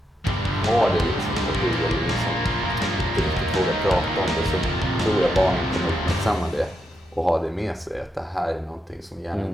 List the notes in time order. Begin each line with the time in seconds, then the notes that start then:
0.26 G1 G2 D3 G3, kick, crash
0.44 G1 G2 D3 G3, kick
0.62 G1 G2 D3 G3, snare, crash
0.80 G1 G2 D3 G3
0.99 G1 G2 D3 G3, kick, crash
1.16 D2 G2 D3 G3
1.34 C2 G2 D3 G3, snare, crash
1.54 A#1 A#2 F3 A#3, kick
1.71 A#1 A#2 F3 A#3, crash
1.90 D#2 A#2 F3 A#3, kick
2.08 A#1 A#2 F3 A#3, snare, crash
2.26 A#1 A#2 F3 A#3
2.45 A#1 A#2 F3 A#3, kick, crash
2.62 F1 A#2 F3 A#3
2.67 A#2
2.80 G2 A#2 F3 A#3, snare, crash
3.00 A#1 A#2 F3 A#3, kick
3.18 D#2 D#3 A#3 D#4, kick, crash
3.36 D#2 D#3 A#3 D#4, kick
3.53 D#2 D#3 A#3 D#4, snare, crash
3.71 D#2 D#3 A#3 D#4
3.75 D#3
3.91 D#2 D#3 A#3 D#4, kick, crash
4.08 A#2 D#3 A#3 D#4
4.26 D#2 D#3 A#3 D#4, snare, crash
4.46 D#2 D#3 A#3 D#4, kick
4.62 F1 F2 C3 F3, kick, crash
4.81 A#1 F2 C3 F3, kick
4.99 F1 F2 C3 F3, snare, crash
5.18 F1 F2 C3 F3
5.35 F1 F2 C3 F3, kick, crash
5.53 C2 F2 C3 F3
5.71 D#2 F2 C3 F3, snare
5.89 F1 F2 C3 F3, floor tom
6.06 G1 G2 D3 G3, snare, floor tom, open hi-hat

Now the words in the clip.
har det lite som tabu eller liksom inte riktigt vågar prata om det så tror jag barnen kommer uppmärksamma det och ha det med sig. Att det här är någonting som gärna Mm.